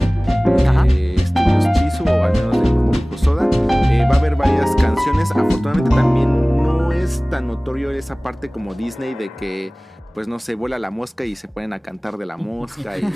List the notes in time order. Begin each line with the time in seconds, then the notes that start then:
Already playing: G5
0.00 G1
0.27 A1 F5, brush sweep, kick, snare
0.45 F3 G3 C4 C#4
0.58 C2, kick, snare, hi-hat pedal
0.87 D2, brush sweep, kick, snare
1.17 F2, kick, snare, hi-hat pedal
1.35 G5, snare
1.45 G2 F3 A#3 D4 D#4, brush sweep, kick, snare
1.65 F5
1.75 D#2, kick, snare, hi-hat pedal
1.93 snare
2.05 F2 D#5, brush sweep, kick, snare
2.24 C5
2.34 A#1, kick, snare, hi-hat pedal
2.51 G#3 B3 D#4 F4, snare
2.63 B1, brush sweep, kick, snare
2.93 D#2, kick, snare, hi-hat pedal
3.11 snare
3.22 D2, brush sweep, kick, snare
3.39 G#3 C4 D4 F4, muted upright bass stroke
3.51 A#1, kick, snare, hi-hat pedal
3.61 G#1
3.69 F1 G5, snare
3.82 C2, brush sweep, kick, snare
3.99 F5
4.12 D2, kick, snare, hi-hat pedal
4.43 F2 G#3 C4 D#4 G4 G#5, brush sweep, kick, snare
4.63 A#5
4.77 D#2, kick, snare, hi-hat pedal
4.97 B5, muted upright bass stroke
5.13 G2, brush sweep, kick, snare
5.35 G#3 B3 D#4 F4
5.50 G#2, hi-hat pedal, high tom
5.74 muted upright bass stroke, high tom
5.78 C3
5.85 A#3
5.90 C2 D4 C6, kick, crash
5.97 D#4
6.03 F4
6.16 cymbal swell
6.34 A#4
6.41 D5
6.50 F5
6.58 A#5
6.68 D6
6.79 F6
6.91 A#6